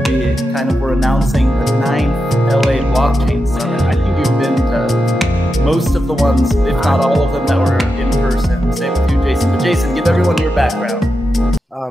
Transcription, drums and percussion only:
0.05 finger snap, kick, shaker
0.24 mid tom
0.38 shaker
0.57 shaker
0.70 kick, mid tom, shaker
1.02 shaker
1.21 mid tom, shaker
1.34 kick, mid tom, shaker
1.67 shaker
1.86 mid tom, shaker
1.99 kick, shaker
2.31 mid tom, shaker
2.50 shaker
2.63 finger snap, kick, shaker
2.82 mid tom
2.95 shaker
3.14 shaker
3.28 kick, mid tom, shaker
3.60 shaker
3.79 mid tom, shaker
3.92 kick, shaker
4.25 mid tom, shaker
4.44 shaker
4.57 kick, shaker
4.76 mid tom
4.89 shaker
5.08 shaker
5.21 finger snap, kick, mid tom, shaker
5.54 shaker
5.73 mid tom, shaker
5.86 kick, shaker
6.18 mid tom, shaker
6.37 shaker
6.51 kick, shaker
6.70 mid tom
6.83 shaker
7.02 shaker
7.15 kick, mid tom, shaker
7.48 shaker
7.66 mid tom, shaker
7.80 finger snap, kick, shaker
8.12 mid tom, shaker
8.31 shaker
8.44 kick, shaker
8.63 mid tom
8.76 shaker
8.95 shaker
9.08 kick, mid tom, shaker
9.41 shaker
9.59 mid tom, shaker
9.73 kick, shaker
10.05 mid tom, shaker
10.24 shaker
10.38 finger snap, kick, shaker
10.56 mid tom
10.70 shaker
10.89 shaker
11.02 kick, mid tom, shaker
11.35 shaker
11.53 mid tom, shaker

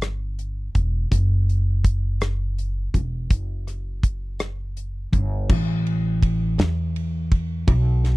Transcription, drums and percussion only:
0.01 cross-stick, closed hi-hat
0.39 closed hi-hat
0.75 kick, closed hi-hat
1.12 kick, closed hi-hat
1.49 closed hi-hat
1.85 kick, closed hi-hat
2.21 cross-stick, closed hi-hat
2.58 closed hi-hat
2.94 kick, closed hi-hat
3.30 kick, closed hi-hat
3.67 cross-stick, closed hi-hat
4.03 kick, closed hi-hat
4.39 cross-stick, closed hi-hat
4.77 closed hi-hat
5.13 kick, closed hi-hat
5.50 kick, crash
5.87 ride
6.23 kick, ride
6.59 snare, ride
6.96 ride
7.32 kick, ride
7.68 kick, ride
8.04 snare, ride

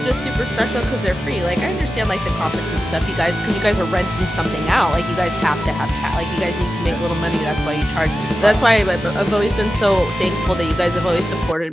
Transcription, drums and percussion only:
0.11 kick, open hi-hat
0.35 kick, open hi-hat
0.48 snare
0.59 snare, open hi-hat
0.84 kick, open hi-hat
1.08 kick, open hi-hat
1.32 open hi-hat
1.56 snare, open hi-hat
1.81 kick, open hi-hat
2.05 kick, crash
2.29 kick, open hi-hat
2.42 snare
2.53 snare, open hi-hat
2.77 kick, snare, open hi-hat
3.01 kick, open hi-hat
3.25 open hi-hat
3.49 snare, open hi-hat
3.73 kick, open hi-hat
3.97 kick, open hi-hat
4.21 kick, open hi-hat
4.34 snare
4.45 snare, open hi-hat
4.69 kick, open hi-hat
4.93 kick, open hi-hat
5.18 open hi-hat
5.31 snare
5.42 snare, open hi-hat
5.66 kick, open hi-hat
5.89 kick, crash
6.13 kick, open hi-hat
6.26 snare
6.37 snare, open hi-hat
6.61 kick, snare, open hi-hat
6.85 kick, open hi-hat
7.10 open hi-hat
7.23 snare
7.33 snare, open hi-hat
7.58 kick, open hi-hat
7.82 kick, open hi-hat
8.06 kick, open hi-hat
8.19 snare
8.30 snare, open hi-hat
8.54 kick, open hi-hat
8.78 kick, open hi-hat
9.03 open hi-hat
9.16 snare
9.27 snare, open hi-hat
9.51 kick, open hi-hat
9.74 kick, crash
9.99 kick, open hi-hat
10.23 snare, open hi-hat
10.46 kick, snare, open hi-hat
10.71 kick, open hi-hat
10.94 open hi-hat
11.08 snare
11.19 snare, open hi-hat
11.43 kick, open hi-hat

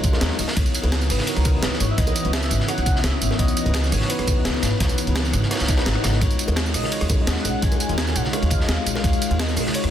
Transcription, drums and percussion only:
0.04 kick, closed hi-hat, ride, tambourine, high conga
0.13 snare, high bongo
0.21 snare, closed hi-hat, ride
0.31 snare
0.39 closed hi-hat, open hi-hat, tambourine
0.48 snare, ride, high bongo
0.56 kick, closed hi-hat, ride, high bongo
0.66 closed hi-hat, tambourine
0.74 closed hi-hat, ride, tambourine
0.83 closed hi-hat, high bongo
0.92 snare, closed hi-hat, ride
1.01 snare, tambourine
1.10 cross-stick, closed hi-hat, open hi-hat, tambourine
1.18 snare, high bongo, high conga
1.27 closed hi-hat, ride
1.36 cross-stick, closed hi-hat
1.45 kick, closed hi-hat, ride, tambourine, high bongo, high conga
1.63 snare, closed hi-hat, ride
1.73 snare
1.80 closed hi-hat, ride, tambourine, high bongo
1.98 kick, closed hi-hat, ride
2.07 closed hi-hat, tambourine, high bongo
2.16 closed hi-hat, ride, tambourine
2.25 closed hi-hat
2.33 snare, closed hi-hat, ride
2.42 snare, tambourine, high bongo
2.50 closed hi-hat, ride, tambourine
2.59 snare, high conga
2.68 cross-stick, closed hi-hat, ride, high bongo
2.78 closed hi-hat, ride
2.86 kick, closed hi-hat, ride, tambourine, high conga
2.96 snare
3.03 snare, closed hi-hat, ride, high bongo
3.22 closed hi-hat, ride, tambourine
3.31 snare, high bongo
3.39 kick, closed hi-hat, ride
3.48 closed hi-hat, tambourine
3.57 closed hi-hat, ride, tambourine
3.65 closed hi-hat, high bongo
3.74 snare, closed hi-hat, ride
3.84 snare, tambourine
3.92 cross-stick, closed hi-hat, open hi-hat, tambourine, high bongo
4.00 snare, high conga
4.10 closed hi-hat, ride
4.19 cross-stick, closed hi-hat
4.27 kick, closed hi-hat, ride, tambourine, high bongo, high conga
4.45 snare, closed hi-hat, ride
4.54 snare, high bongo
4.62 snare, closed hi-hat, ride, tambourine
4.80 kick, snare, closed hi-hat, ride
4.89 closed hi-hat, tambourine, high bongo
4.98 closed hi-hat, ride, tambourine
5.07 closed hi-hat
5.15 snare, closed hi-hat, ride, high bongo
5.24 snare, tambourine
5.33 cross-stick, closed hi-hat, ride, tambourine, high conga
5.42 snare, high conga
5.51 cross-stick, snare, closed hi-hat, ride, high bongo
5.55 snare, ride
5.60 snare, closed hi-hat, ride, tambourine
5.64 snare, ride, high conga
5.68 kick, snare, closed hi-hat, ride, tambourine
5.77 snare, ride, high bongo
5.86 snare, closed hi-hat, ride
5.95 cross-stick
6.04 cross-stick, snare, closed hi-hat, ride, tambourine, high conga
6.13 snare, high bongo
6.21 kick, closed hi-hat, ride, high bongo
6.31 closed hi-hat, tambourine
6.39 closed hi-hat, ride, tambourine
6.48 closed hi-hat, high bongo
6.56 snare, closed hi-hat, ride
6.66 snare, tambourine
6.74 cross-stick, closed hi-hat, open hi-hat, tambourine
6.83 snare, high bongo, high conga
6.92 closed hi-hat, ride
7.01 cross-stick, closed hi-hat
7.09 kick, closed hi-hat, ride, tambourine, high bongo, high conga
7.27 snare, closed hi-hat, ride
7.36 snare
7.45 closed hi-hat, ride, tambourine, high bongo
7.62 kick, closed hi-hat, ride
7.72 closed hi-hat, tambourine, high bongo
7.80 closed hi-hat, ride, tambourine
7.89 closed hi-hat
7.98 snare, closed hi-hat, ride
8.07 snare, tambourine, high bongo
8.16 closed hi-hat, ride, tambourine
8.25 snare, high conga
8.33 cross-stick, closed hi-hat, ride, high bongo
8.42 closed hi-hat, ride
8.50 kick, closed hi-hat, ride, tambourine, high conga
8.61 snare
8.68 snare, closed hi-hat, ride, high bongo
8.86 closed hi-hat, ride, tambourine
8.95 snare, high bongo
9.04 kick, closed hi-hat, ride
9.13 closed hi-hat, tambourine
9.22 closed hi-hat, ride, tambourine
9.31 closed hi-hat, high bongo
9.39 snare, closed hi-hat, ride
9.49 snare, tambourine
9.56 cross-stick, closed hi-hat, open hi-hat, tambourine, high bongo
9.66 snare, high conga
9.74 closed hi-hat, ride
9.84 cross-stick, closed hi-hat

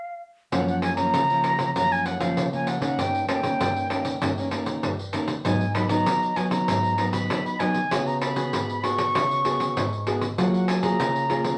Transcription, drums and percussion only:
0.52 pandeiro
0.68 pandeiro
0.82 pandeiro
0.97 pandeiro
1.14 pandeiro
1.30 pandeiro
1.44 pandeiro
1.59 pandeiro
1.76 pandeiro
1.92 pandeiro
2.06 pandeiro
2.20 pandeiro
2.37 pandeiro
2.53 pandeiro
2.67 pandeiro
2.82 pandeiro
2.99 pandeiro
3.15 pandeiro
3.29 pandeiro
3.43 pandeiro
3.60 pandeiro
3.76 pandeiro
3.90 pandeiro
4.05 pandeiro
4.22 pandeiro
4.38 pandeiro
4.51 pandeiro
4.66 pandeiro
4.83 pandeiro
4.99 pandeiro
5.13 pandeiro
5.28 pandeiro
5.45 pandeiro
5.61 pandeiro
5.75 pandeiro
5.89 pandeiro
6.06 pandeiro
6.22 pandeiro
6.36 pandeiro
6.51 pandeiro
6.68 pandeiro
6.84 pandeiro
6.98 pandeiro
7.13 pandeiro
7.30 pandeiro
7.46 pandeiro
7.60 pandeiro
7.74 pandeiro
7.91 pandeiro
8.07 pandeiro
8.21 pandeiro
8.36 pandeiro
8.53 pandeiro
8.70 pandeiro
8.83 pandeiro
8.98 pandeiro
9.15 pandeiro
9.31 pandeiro
9.45 pandeiro
9.60 pandeiro
9.77 pandeiro
9.93 pandeiro
10.07 pandeiro
10.21 pandeiro
10.38 pandeiro
10.54 pandeiro
10.68 pandeiro
10.83 pandeiro
11.00 pandeiro
11.16 pandeiro
11.30 pandeiro
11.44 pandeiro

